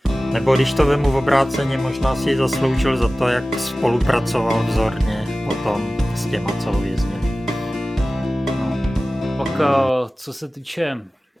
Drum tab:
HH |o-o-o-o-o-o-o-o-|o-o-o-o-o-o-o-o-|o-o-o-o-o-o-o-o-|o-o-o-o-o-o-o-o-|
SD |----r-------r---|----r-------r---|----r-------r---|----r-------r---|
BD |o-----o-o-------|o-----o-o-------|o-----o-o-------|o-----o-o-o-----|

HH |o---o---o---o---|
SD |----r-------r---|
BD |o------oo-------|